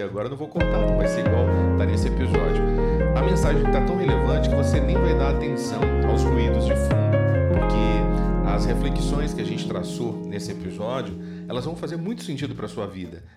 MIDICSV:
0, 0, Header, 1, 5, 480
1, 0, Start_track
1, 0, Key_signature, -4, "minor"
1, 0, Tempo, 434783
1, 667, Time_signature, 4, 2, 24, 8
1, 14238, End_track
2, 0, Start_track
2, 0, Title_t, "Grand piano"
2, 0, Program_c, 0, 0
2, 666, Note_on_c, 0, 72, 114
2, 887, Note_off_c, 0, 72, 0
2, 906, Note_on_c, 0, 75, 80
2, 1127, Note_off_c, 0, 75, 0
2, 1146, Note_on_c, 0, 73, 88
2, 1367, Note_off_c, 0, 73, 0
2, 1386, Note_on_c, 0, 72, 85
2, 1607, Note_off_c, 0, 72, 0
2, 1626, Note_on_c, 0, 70, 76
2, 2542, Note_off_c, 0, 70, 0
2, 2586, Note_on_c, 0, 68, 116
2, 2807, Note_off_c, 0, 68, 0
2, 2827, Note_on_c, 0, 67, 74
2, 3048, Note_off_c, 0, 67, 0
2, 3066, Note_on_c, 0, 70, 75
2, 3287, Note_off_c, 0, 70, 0
2, 3309, Note_on_c, 0, 72, 81
2, 3529, Note_off_c, 0, 72, 0
2, 3546, Note_on_c, 0, 70, 82
2, 3885, Note_off_c, 0, 70, 0
2, 3907, Note_on_c, 0, 68, 75
2, 4017, Note_off_c, 0, 68, 0
2, 4027, Note_on_c, 0, 67, 91
2, 4478, Note_off_c, 0, 67, 0
2, 4507, Note_on_c, 0, 70, 91
2, 4727, Note_off_c, 0, 70, 0
2, 4748, Note_on_c, 0, 75, 69
2, 4968, Note_off_c, 0, 75, 0
2, 4987, Note_on_c, 0, 73, 74
2, 5208, Note_off_c, 0, 73, 0
2, 5227, Note_on_c, 0, 72, 74
2, 5448, Note_off_c, 0, 72, 0
2, 5468, Note_on_c, 0, 70, 81
2, 6383, Note_off_c, 0, 70, 0
2, 6428, Note_on_c, 0, 68, 104
2, 6648, Note_off_c, 0, 68, 0
2, 6668, Note_on_c, 0, 67, 80
2, 6888, Note_off_c, 0, 67, 0
2, 6907, Note_on_c, 0, 70, 78
2, 7127, Note_off_c, 0, 70, 0
2, 7147, Note_on_c, 0, 72, 67
2, 7368, Note_off_c, 0, 72, 0
2, 7388, Note_on_c, 0, 73, 86
2, 7608, Note_off_c, 0, 73, 0
2, 7627, Note_on_c, 0, 75, 68
2, 7848, Note_off_c, 0, 75, 0
2, 7868, Note_on_c, 0, 73, 87
2, 8088, Note_off_c, 0, 73, 0
2, 8109, Note_on_c, 0, 72, 77
2, 8328, Note_off_c, 0, 72, 0
2, 8347, Note_on_c, 0, 72, 86
2, 9743, Note_off_c, 0, 72, 0
2, 14238, End_track
3, 0, Start_track
3, 0, Title_t, "Tine electric piano"
3, 0, Program_c, 1, 4
3, 621, Note_on_c, 1, 53, 62
3, 654, Note_on_c, 1, 63, 62
3, 685, Note_on_c, 1, 68, 64
3, 897, Control_c, 1, 64, 127
3, 2525, Note_off_c, 1, 53, 0
3, 2542, Note_off_c, 1, 63, 0
3, 2555, Note_on_c, 1, 51, 70
3, 2558, Note_off_c, 1, 68, 0
3, 2587, Note_on_c, 1, 58, 66
3, 2600, Control_c, 1, 64, 0
3, 2619, Note_on_c, 1, 67, 73
3, 2761, Control_c, 1, 64, 127
3, 4452, Note_off_c, 1, 51, 0
3, 4469, Note_off_c, 1, 58, 0
3, 4474, Note_on_c, 1, 49, 65
3, 4485, Note_off_c, 1, 67, 0
3, 4507, Note_on_c, 1, 58, 56
3, 4522, Control_c, 1, 64, 0
3, 4539, Note_on_c, 1, 60, 78
3, 4687, Control_c, 1, 64, 127
3, 6372, Note_off_c, 1, 49, 0
3, 6388, Note_off_c, 1, 58, 0
3, 6396, Note_on_c, 1, 49, 65
3, 6405, Note_off_c, 1, 60, 0
3, 6429, Note_on_c, 1, 60, 59
3, 6440, Control_c, 1, 64, 0
3, 6461, Note_on_c, 1, 65, 67
3, 6661, Control_c, 1, 64, 127
3, 8284, Note_on_c, 1, 53, 80
3, 8293, Note_off_c, 1, 49, 0
3, 8310, Note_off_c, 1, 60, 0
3, 8326, Note_off_c, 1, 65, 0
3, 8348, Note_on_c, 1, 63, 76
3, 8363, Control_c, 1, 64, 0
3, 8412, Note_on_c, 1, 68, 91
3, 8574, Control_c, 1, 64, 127
3, 12620, Note_off_c, 1, 53, 0
3, 12684, Note_off_c, 1, 63, 0
3, 12749, Note_off_c, 1, 68, 0
3, 14238, End_track
4, 0, Start_track
4, 0, Title_t, "Analog synth pad"
4, 0, Program_c, 2, 89
4, 666, Note_on_c, 2, 51, 86
4, 666, Note_on_c, 2, 56, 78
4, 666, Note_on_c, 2, 65, 91
4, 667, Note_on_c, 2, 60, 79
4, 2567, Note_off_c, 2, 51, 0
4, 2567, Note_off_c, 2, 56, 0
4, 2567, Note_off_c, 2, 65, 0
4, 2568, Note_off_c, 2, 60, 0
4, 2586, Note_on_c, 2, 55, 78
4, 2586, Note_on_c, 2, 58, 78
4, 2586, Note_on_c, 2, 67, 94
4, 2587, Note_on_c, 2, 51, 87
4, 4487, Note_off_c, 2, 55, 0
4, 4487, Note_off_c, 2, 67, 0
4, 4488, Note_off_c, 2, 51, 0
4, 4506, Note_on_c, 2, 60, 78
4, 4507, Note_on_c, 2, 49, 88
4, 4507, Note_on_c, 2, 65, 96
4, 6388, Note_off_c, 2, 58, 0
4, 6427, Note_on_c, 2, 56, 78
4, 8308, Note_off_c, 2, 60, 0
4, 8308, Note_off_c, 2, 65, 0
4, 8309, Note_off_c, 2, 49, 0
4, 8328, Note_off_c, 2, 56, 0
4, 8347, Note_on_c, 2, 56, 79
4, 8347, Note_on_c, 2, 60, 80
4, 8348, Note_on_c, 2, 51, 89
4, 8348, Note_on_c, 2, 65, 96
4, 12684, Note_off_c, 2, 56, 0
4, 12684, Note_off_c, 2, 60, 0
4, 12684, Note_off_c, 2, 65, 0
4, 12685, Note_off_c, 2, 51, 0
4, 14238, End_track
5, 0, Start_track
5, 0, Title_t, "808-style bass"
5, 0, Program_c, 3, 38
5, 667, Note_on_c, 3, 29, 107
5, 1128, Note_off_c, 3, 29, 0
5, 1387, Note_on_c, 3, 41, 103
5, 2227, Note_on_c, 3, 32, 91
5, 2243, Note_off_c, 3, 41, 0
5, 2407, Note_on_c, 3, 41, 96
5, 2424, Note_off_c, 3, 32, 0
5, 2578, Note_off_c, 3, 41, 0
5, 2587, Note_on_c, 3, 27, 105
5, 3187, Note_on_c, 3, 34, 99
5, 3204, Note_off_c, 3, 27, 0
5, 3757, Note_off_c, 3, 34, 0
5, 3788, Note_on_c, 3, 27, 109
5, 4248, Note_off_c, 3, 27, 0
5, 4507, Note_on_c, 3, 34, 98
5, 4987, Note_on_c, 3, 41, 94
5, 5003, Note_off_c, 3, 34, 0
5, 5215, Note_off_c, 3, 41, 0
5, 5228, Note_on_c, 3, 34, 107
5, 5919, Note_off_c, 3, 34, 0
5, 6427, Note_on_c, 3, 37, 104
5, 7266, Note_on_c, 3, 36, 98
5, 7283, Note_off_c, 3, 37, 0
5, 7447, Note_on_c, 3, 37, 98
5, 7463, Note_off_c, 3, 36, 0
5, 7618, Note_off_c, 3, 37, 0
5, 7626, Note_on_c, 3, 44, 110
5, 8107, Note_on_c, 3, 41, 95
5, 8123, Note_off_c, 3, 44, 0
5, 8335, Note_off_c, 3, 41, 0
5, 8347, Note_on_c, 3, 29, 105
5, 10223, Note_off_c, 3, 29, 0
5, 14238, End_track
0, 0, End_of_file